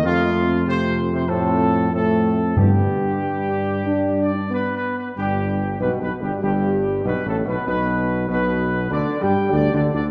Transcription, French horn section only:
X:1
M:4/4
L:1/16
Q:1/4=96
K:Gmix
V:1 name="French horn section"
[A,C]4 [A,C]4 [A,C]4 [A,C]4 | [G,B,]4 G,4 D3 z B,4 | [K:G] G,4 (3B,2 B,2 G,2 G,4 (3B,2 A,2 B,2 | B,4 B,4 D2 G2 (3D2 D2 D2 |]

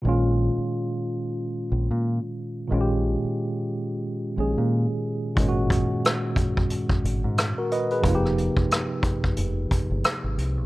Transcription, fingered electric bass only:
X:1
M:4/4
L:1/16
Q:"Swing 16ths" 1/4=90
K:Bbdor
V:1 name="Fingered electric bass" clef=bass
B,,,3 z6 z B,,, B,,2 z3 | B,,,3 z6 z B,,, B,,2 z3 | A,,,3 z6 z A,,, A,,2 z3 | F,,,3 z4 z F,,,2 z G,,, z A,,, C,, _C,, |]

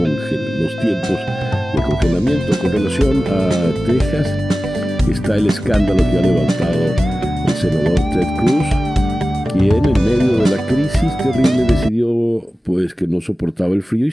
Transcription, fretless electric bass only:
X:1
M:4/4
L:1/16
Q:"Swing 16ths" 1/4=121
K:G
V:1 name="Fretless electric bass" clef=bass
z16 | =F,,,2 F,,,2 z F,,, =F,,2 C,,2 A,,,2 z F,,, A,,, _A,,, | G,,,2 G,,,2 z G,,, G,,2 B,,,2 G,,,2 z E,,, ^C,, =C,, | B,,,2 B,,,2 z B,,, B,,2 F,,2 D,,2 z A,,, E,, _E,, |
D,,2 D,,2 z D,, D,2 G,,2 D,,2 z B,,, A,,, _A,,, | G,,,3 B,,, z2 G,,,2 G,,2 z G,,, z B,,, D,, _E,, |]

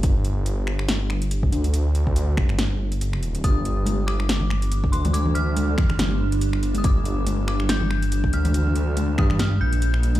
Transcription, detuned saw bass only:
X:1
M:4/4
L:1/8
Q:"Swing 16ths" 1/4=141
K:Gm
V:1 name="Detuned saw bass" clef=bass
G,,,4 G,,,3 D,,- | D,,3 G,,,4- G,,, | G,,,4 G,,,3 D,,- | D,,3 z G,,,4 |
G,,,4 G,,,3 D,,- | D,,3 G,,2 B,,,3 |]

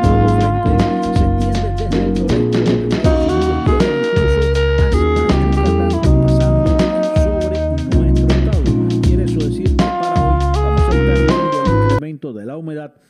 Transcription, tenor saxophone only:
X:1
M:4/4
L:1/16
Q:"Swing 16ths" 1/4=80
K:Bbm
V:1 name="Tenor saxophone"
F12 z4 | E G2 A B4 B2 A2 =G G2 =E | E12 z4 | z4 F4 A2 B2 c2 _c2 |]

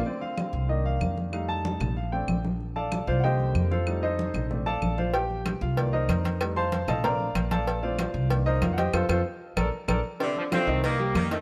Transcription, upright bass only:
X:1
M:4/4
L:1/8
Q:1/4=189
K:Bb
V:1 name="Upright bass" clef=bass
z3 C,,3 F,,2- | F,,3 B,,,3 B,,,2- | B,,,3 C,,3 F,,2- | F,,3 B,,,3 B,,,2- |
B,,,3 C,,3 F,,2- | F,,3 B,,,3 B,,,2- | B,,,3 C,,3 F,,2 | F,, F,, z2 B,,, z B,,, z |
z3 C,,3 F,,2 |]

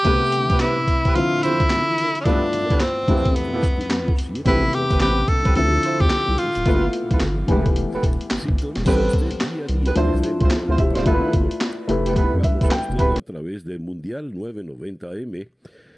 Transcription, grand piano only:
X:1
M:4/4
L:1/16
Q:"Swing 16ths" 1/4=109
K:Am
V:1 name="Grand piano"
z16 | z16 | z16 | z16 |
z12 z [Ec] [Ge] [Fd]- | [Fd] z8 z e2 g2 b2 |]
V:2 name="Grand piano"
[C,A,B,G]8 [D,F,CE]8 | [G,,A,B,EF]6 [F,,E,A,B,G]8- [F,,E,A,B,G]2 | [C,A,B,G]8 [D,F,CE]8 | [A,_B,=B,EF]6 [E,^G,A,B,=G]8- [E,^G,A,B,=G]2 |
[G,B,CA]8 [F,DEc]8 | [A,EFAB]6 [A,EGB]8- [A,EGB]2 |]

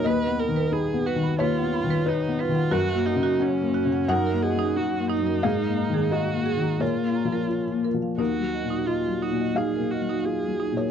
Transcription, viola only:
X:1
M:4/4
L:1/8
Q:1/4=88
K:Ebm
V:1 name="Viola"
=B _B A ^F =F2 ^D F | G E D2 B A G E- | E2 G2 F3 z | G2 F G A G A2 |]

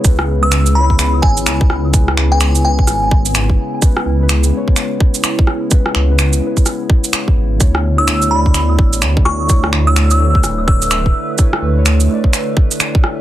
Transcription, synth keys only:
X:1
M:4/4
L:1/16
Q:"Swing 16ths" 1/4=127
K:Bdor
V:1 name="Synth keys"
[G,CEB]3 [G,CEB]3 [G,CEc]8- [G,CEc]2 | [G,CEB] z2 [G,CEB]3 [G,CEB]8- [G,CEB]2 | [G,CEB]3 [G,CEB]3 [G,CEc]8- [G,CEc]2 | [G,CEB] z2 [G,CEB]3 [G,CEB]8- [G,CEB]2 |
[A,DEc]3 [A,DEc]3 [A,DEd]8- [A,DEd]2 | [A,DEc] z2 [A,DEc]3 [A,DEc]8- [A,DEc]2 | [A,DEc]3 [A,DEc]3 [A,DEd]8- [A,DEd]2 |]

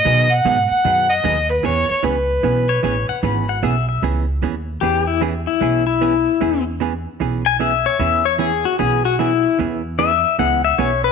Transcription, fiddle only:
X:1
M:4/4
L:1/8
Q:"Swing" 1/4=151
K:E
V:1 name="Fiddle"
d f2 f2 d2 B | c c B6 | z8 | z8 |
z8 | z8 | z8 |]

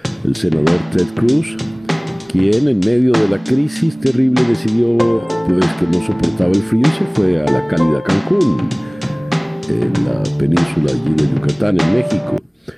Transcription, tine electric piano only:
X:1
M:4/4
L:1/8
Q:"Swing 16ths" 1/4=97
K:Aphr
V:1 name="Tine electric piano" clef=bass
A,, A,, A, E A,,2 G z | D,, D,, A, D D,,2 G2 | A,, A,, A, E A,,2 G z | D,, D,, A, D D,,2 G2 |
D, D, F G D,2 d2 |]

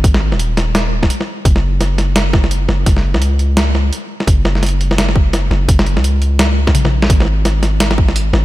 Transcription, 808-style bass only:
X:1
M:4/4
L:1/16
Q:"Swing 16ths" 1/4=170
K:F#
V:1 name="808-style bass" clef=bass
G,,,3 D,,,8- D,,, z4 | F,,,12- F,,,2 F,,,2 | F,,,3 C,,8- C,, z4 | F,,,12- F,,,2 F,,,2 |
F,,,3 C,,8- C,, A,,,4 | G,,,12- G,,,2 G,,,2 |]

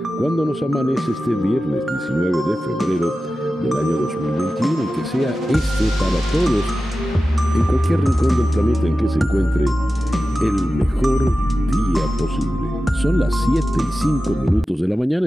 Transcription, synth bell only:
X:1
M:4/4
L:1/8
Q:1/4=131
K:Gm
V:1 name="Synth bell"
d'3 e' d'4 | f'2 c'2 d' e' z2 | d'3 e' c'4 | f'2 c'2 d' e' z2 |
d'3 e' d'4 | f'2 c'2 d' e' z2 | d'3 e' c'4 | f'2 c'2 d' e' z2 |]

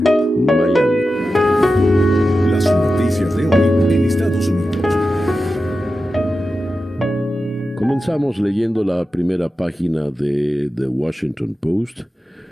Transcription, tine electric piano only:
X:1
M:4/4
L:1/8
Q:"Swing 16ths" 1/4=69
K:F#dor
V:1 name="Tine electric piano"
[B,DFG]4 [F,,A,CEG]4 | [F,,A,B,CEG]6 [F,,A,B,CEA]2 | [B,,F,A,CDG]8 |]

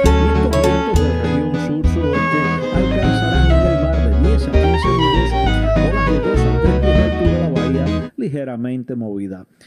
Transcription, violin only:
X:1
M:3/4
L:1/8
Q:"Swing" 1/4=200
K:Emix
V:1 name="Violin"
C2 z E C2 | B,4- B, z | [K:E] z B c3 =c- | =c d f3 e- |
e z4 z | (3d =g ^a c' b a g | f e d c B ^A | A ^A B d3 |
z6 |]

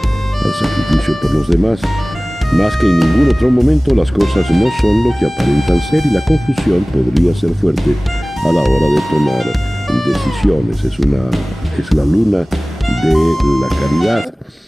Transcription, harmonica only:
X:1
M:4/4
L:1/16
Q:1/4=101
K:Cdor
V:1 name="Harmonica"
c2 d8 z2 B d f2 | e8 z4 c f g b- | b2 g12 z2 | z6 f g b6 g f- |
f2 d4 z8 z2 | z6 ^e ^f c'6 f e |]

